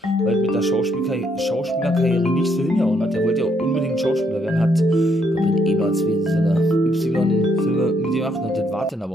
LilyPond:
\new Staff \with { instrumentName = "Marimba" } { \time 12/8 \key e \phrygian \tempo 4. = 135 << { r8 a'8 g'4 a'4. r8 f''4. e''8~ | e''8 g'8 f'4 g'4. r8 d''4. c''8~ | c''8 d''8 c''4 d''4. r8 a'4. g'8~ | g'8 a'8 g'4 a'4. r8 a'4. g'8~ |
g'8 a'8 g'4 a'4. r8 f''4. e''8 | } \\ { g4 r8 d'4 r8 c'4 r8 c''4 r8 | f4 r8 c'4 r8 a4 r8 a'4 r8 | c'4 r8 g'4 r8 e4 r8 e'4 r8 | g4 r8 d'4 r8 e4 r8 e'4 r8 |
g4 r8 d'4 r8 c'4 r8 c''4 r8 | } >> }